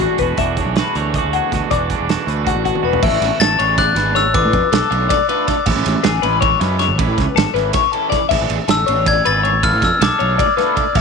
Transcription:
Already playing: E3 A3 D4
0.00 E3 B3 D4 F#4 G#4
0.18 E1 B2 E3 B3 D4 G#4 B4, kick, closed hi-hat
0.22 F#4
0.37 E1 E3 B3 D4 G#4 E5, kick, closed hi-hat
0.41 D4 F#4
0.56 B3 D4 G#4 C#5, kick, closed hi-hat
0.61 D4
0.65 B1
0.76 E3 B3 D4 F#4 G#4 B4, snare, closed hi-hat
0.95 D2 E3 A3 B3 D4 G#4 C#5, closed hi-hat
1.14 E3 B3 D4 G#4 D5, kick, closed hi-hat
1.18 F#4
1.24 D2
1.33 E3 B3 D4 F#4 G#4 F#5, closed hi-hat
1.51 D2 B2 E3 B3 D4 F#4 G#4, kick, snare, closed hi-hat
1.69 E1 E3 B3 D4 F#4 G#4 D5, kick, closed hi-hat
1.89 B3 D4 G#4, kick, closed hi-hat
2.00 E1
2.07 E3 B3 D4 F#4 G#4 A4, snare, closed hi-hat
2.26 D2 E3 A3 B3 D4 G#4 B4, closed hi-hat
2.45 E3 B3 D4 F#4 G#4, kick, closed hi-hat
2.55 A1
2.64 E3 B3 D4 F#4 G#4, kick, closed hi-hat
2.75 high tom
2.82 E1 B2 E3 B3 D4 F#4 G#4 B4
2.93 floor tom
3.02 A1 E3 B3 D4 G#4 E5, kick, crash
3.12 A1
3.22 A1, snare, ride
3.40 A1 A4 A6, snare, ride
3.59 A1 E3 B3 D4 G#4 C#5, ride
3.78 D5 F#6, kick, snare, ride
3.95 G#1 E3 B3 D4 G#4 B4, snare, ride
4.15 C#5 E6, snare, ride
4.26 A1
4.34 A1 D3 A3 D4 F4 B4 D6, kick, ride
4.45 A2
4.53 F2, kick, ride
4.72 B1 A4, snare, ride
4.91 B1 D3 A3 D4 F4 C#5, ride
5.09 D5, kick, snare, ride
5.29 D3 A3 D4 F4 B4, ride
5.48 D5, kick, snare, ride
5.66 A1 C#3 G#3 C#4 E4 E5, kick, crash
5.76 A1
5.86 A1, snare, ride
6.04 A1 G#4, snare, ride
6.22 A1 C#3 G#3 C#4 E4 B4, ride
6.41 C#5, kick, ride
6.60 F#2 C#3 G#3 C#4 E4 B4, snare, ride
6.79 C#5, snare, ride
6.88 A1
6.98 A1 E3 A3 C#4 E4 B4, kick, ride
7.07 A2
7.18 C#2, kick, snare, ride
7.36 G#1 A4, snare, ride
7.54 G#1 E3 A3 C#4 E4 B4, snare, ride
7.73 C#5, kick, snare, ride
7.92 E3 A3 C#4 E4 A4, ride
8.10 D5, kick, snare, ride
8.29 A1 E3 B3 D4 G#4 E5, kick, crash
8.41 A1
8.50 A1, ride
8.68 A1 A4 E6, snare, ride
8.86 A1 E3 B3 D4 G#4 C#5, ride
9.06 D5 G#6, kick, ride
9.25 G#1 E3 B3 D4 G#4 B4 A6, ride
9.43 C#5, ride
9.54 A1
9.63 A1 A3 D4 F4 A4 B4 F6, kick, ride
9.73 A2
9.82 F2 E6, kick, snare, ride
10.01 B1 A4 D6, snare, ride
10.19 B1 A3 D4 F4 A4 C#5, ride
10.38 D5, kick, ride
10.57 A3 D4 F4 A4 B4, snare, ride
10.76 D5, kick, ride
10.95 A1 E3 G#3 C#4 G#4 E5, kick, crash

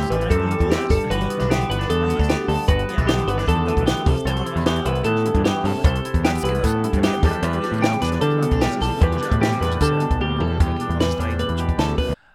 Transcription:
Already playing: A2 G3 C4 E4 G4
0.02 closed hi-hat
0.10 A1 E3 G3 B4, closed hi-hat
0.21 closed hi-hat
0.30 F#2 C4 A4, kick, closed hi-hat
0.51 G3, closed hi-hat
0.60 E2, kick, closed hi-hat
0.71 E2 C4 G4, snare, closed hi-hat
0.81 closed hi-hat
0.90 G1 G2 A4, kick, open hi-hat
1.00 closed hi-hat
1.10 G1 F#4 B4, closed hi-hat
1.21 closed hi-hat
1.30 B3, closed hi-hat
1.40 B1 D4, snare, closed hi-hat
1.49 D3 B3 G4, snare, closed hi-hat
1.61 closed hi-hat
1.70 G1 B3 B4, closed hi-hat
1.79 D4, snare, closed hi-hat
1.90 E2 B3 A4, closed hi-hat
2.09 D2 B3, closed hi-hat
2.19 D2 D4, kick, closed hi-hat
2.29 B3 G4, snare, closed hi-hat
2.48 D2 G2 A4, open hi-hat
2.68 G1 F#4 B4, kick, closed hi-hat
2.79 closed hi-hat
2.89 B3, closed hi-hat
2.98 B1 D4, kick, closed hi-hat
3.07 D3 B3 G4, snare, closed hi-hat
3.19 closed hi-hat
3.26 G1 B3 B4, closed hi-hat
3.38 D4, snare, closed hi-hat
3.48 E2 B3 A4, kick, closed hi-hat
3.67 D2 D4, closed hi-hat
3.77 B1, kick, closed hi-hat
3.87 B3 G4, snare, closed hi-hat
3.97 closed hi-hat
4.06 C2 C3 A4, kick, open hi-hat
4.17 closed hi-hat
4.25 C2 A4 C5, closed hi-hat
4.37 closed hi-hat
4.46 E4, closed hi-hat
4.56 E2, closed hi-hat
4.66 E3 B3 G4, snare, closed hi-hat
4.76 closed hi-hat
4.85 C2 E4 B4, closed hi-hat
4.95 closed hi-hat
5.04 A2 B3 A4, closed hi-hat
5.15 snare
5.25 G2 E4, closed hi-hat
5.34 G2, kick, closed hi-hat
5.44 B3 G4, snare, closed hi-hat
5.64 G2 C3 A4, open hi-hat
5.84 C2 A4 C5, kick, closed hi-hat
5.95 closed hi-hat
6.05 E4, closed hi-hat
6.14 E2, kick, closed hi-hat
6.24 E3 B3 G4, snare, closed hi-hat
6.35 closed hi-hat
6.43 C2 E4 B4, closed hi-hat
6.55 closed hi-hat
6.63 A2 B3 A4, kick, closed hi-hat
6.84 G2 E4, closed hi-hat
6.93 G2, kick, closed hi-hat
7.03 B3 G4, snare, closed hi-hat
7.13 closed hi-hat
7.23 E2 E3 G3 D4 G4 A4, kick, open hi-hat
7.33 closed hi-hat
7.42 E2 G4 B4, closed hi-hat
7.53 closed hi-hat
7.63 D4, snare, closed hi-hat
7.72 A2, closed hi-hat
7.82 E3 G3 G4, snare, closed hi-hat
7.93 closed hi-hat
8.02 E2 D4 B4, snare, closed hi-hat
8.12 snare, closed hi-hat
8.21 D3 G3 A4, closed hi-hat
8.42 B2 B3, closed hi-hat
8.51 B1 D4, kick, closed hi-hat
8.61 G3 G4, snare, closed hi-hat
8.81 B1 E2 A4, open hi-hat
9.01 E2 G4 B4, kick, closed hi-hat
9.12 closed hi-hat
9.21 D4, snare, closed hi-hat
9.31 A2, kick, closed hi-hat
9.40 E3 G3 G4, snare, closed hi-hat
9.53 closed hi-hat
9.61 E2 D4 B4, snare, closed hi-hat
9.71 closed hi-hat
9.81 D3 G3 A4, kick, closed hi-hat
10.00 B2 D4, closed hi-hat
10.10 B1, kick, closed hi-hat
10.20 D2 G3 G4, high tom
10.40 E2 A4, floor tom
10.60 E2 G3 G4, kick, closed hi-hat
10.80 D4, closed hi-hat
10.89 E2, closed hi-hat
11.00 E3 G3 B4, snare, closed hi-hat
11.11 snare, closed hi-hat
11.19 E2 D4 C5, closed hi-hat
11.30 closed hi-hat
11.39 B4, closed hi-hat
11.49 E2, closed hi-hat
11.59 B2 G4, closed hi-hat
11.69 kick, closed hi-hat
11.78 D2 E2 A4, snare, closed hi-hat
11.88 closed hi-hat
11.98 F#2 B4, kick, open hi-hat
12.09 D2

